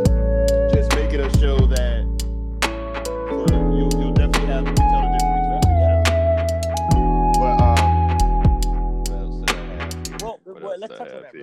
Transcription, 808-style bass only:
X:1
M:4/4
L:1/16
Q:"Swing 16ths" 1/4=70
K:Edor
V:1 name="808-style bass" clef=bass
A,,,3 A,,,3 A,,, A,,,8- A,,, | E,,,3 E,,,3 E,,,4 E,,6 | E,,,3 E,,3 E,,, E,,,6 E,,3/2 E,,,3/2 |]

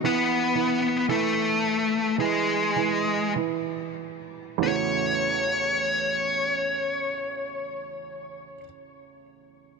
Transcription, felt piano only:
X:1
M:4/4
L:1/8
Q:1/4=46
K:A
V:1 name="Felt piano" clef=bass
E, E, E,2 E, E, E,2 | [A,,,E,,C,A,EF]8 |]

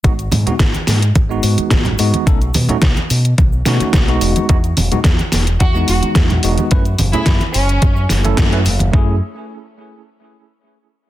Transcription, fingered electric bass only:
X:1
M:4/4
L:1/8
Q:1/4=108
K:F#dor
V:1 name="Fingered electric bass" clef=bass
G,,, G,, G,,, G,, G,,, G,, G,,, G,, | B,,, B,, B,,, B,, B,,, B,, B,,, E,,, | E,, E,,, E,, E,,, E,, E,,, E,, E,,, | F,, F,,, F,, F,,, F,, F,,, F,, F,,, |
F,, z6 z |]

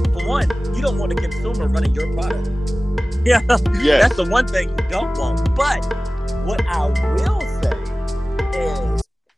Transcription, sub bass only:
X:1
M:4/4
L:1/16
Q:"Swing 16ths" 1/4=133
K:F
V:1 name="Sub bass" clef=bass
G,,,12- G,,,2 C,,2 | G,,,8 G,,,3 D,,2 C,, B,,,2 | F,,,12- F,,,2 A,,,2 | F,,,8 F,,,3 C,,4- C,, |
F,,,12- F,,,2 A,,,2 |]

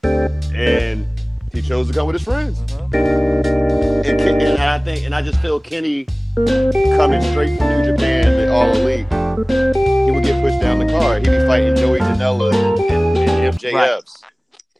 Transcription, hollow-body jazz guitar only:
X:1
M:4/4
L:1/8
Q:"Swing" 1/4=159
K:Dphr
V:1 name="Hollow-body jazz guitar"
z8 | z8 | z8 | z8 |
z4 z [F,B,C] z2 | [B,=EA] z4 [B,EA] z2 | [F,A,DG] z6 z | [G,CE] z6 [G,B,FA] |
z2 [G,B,FA] z [=E,=B,D^G] z [E,B,DG] z |]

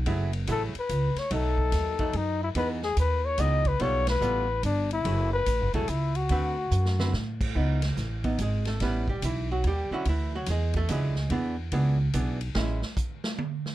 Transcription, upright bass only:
X:1
M:3/4
L:1/8
Q:"Swing" 1/4=144
K:C#m
V:1 name="Upright bass" clef=bass
F,,,2 A,,, z C,, z | B,,,2 D,,2 F,,2 | E,,2 D,,2 C,,2 | B,,,2 A,,,2 =G,,,2 |
F,,,2 (3A,,, F,,, E,,, C,,2 | =D,,2 F,,2 A,,2 | C,,2 A,,,2 G,,,2 | A,,,2 B,,,2 D,, z |
=D,,2 E,,2 C,,2 | E,,2 C,,2 B,,,2 | A,,, z4 z |]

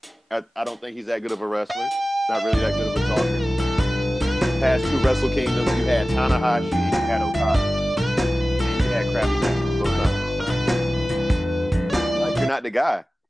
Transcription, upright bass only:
X:1
M:4/4
L:1/8
Q:"Swing" 1/4=96
K:Gmix
V:1 name="Upright bass" clef=bass
z8 | G,,, B,,, B,,,2 B,,, C,, B,,, F,,, | G,,, B,,, B,,, C,, E,, F,, D,, D,, | G,,, B,,, B,,,2 B,,, C,, B,,, F,,, |
G,,, B,,, B,,, C,, E,, F,, D,, B,,, |]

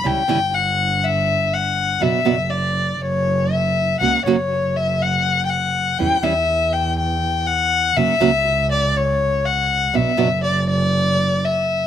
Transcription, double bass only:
X:1
M:4/4
L:1/8
Q:1/4=121
K:F#phr
V:1 name="Double bass" clef=bass
C,, G,,,6- G,,, | F,,, F,,,3 F,,,4 | C,, F,,,6- F,,, | E,, E,,6- E,, |
F,,, C,,6- C,, | B,,, F,,,6- F,,, |]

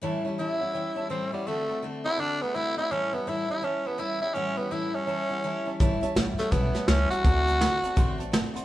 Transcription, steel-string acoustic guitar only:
X:1
M:4/4
L:1/8
Q:"Swing" 1/4=166
K:Amix
V:1 name="Steel-string acoustic guitar"
[A,,E,G,CE] [G,CE] [A,,E,G,CE] [G,CE] [E,G,CE] [G,CE] [A,,E,G,CE] [G,CE] | [D,A,=CF] [A,CF] [D,A,CF] [A,CF] [D,A,CF] [A,CF] [D,A,CF] [A,CF] | [A,,E,G,CE] [G,CE] [A,,E,G,CE] [G,CE] [E,G,CE] [G,CE] [A,,E,G,CE] [G,CE] | [A,,E,G,CE] [G,CE] [A,,E,G,CE] [G,CE] [E,G,CE] [G,CE] [A,,E,G,CE] [G,CE] |
[A,,E,G,CE] [G,CE] [E,G,CE] [G,CE] [A,,E,G,CE] [G,CE] [E,G,CE] [G,CE] | [D,A,=CF] [A,CF] [D,A,CF] [A,CF] [D,A,CF] [A,CF] [D,A,CF] [A,CF] |]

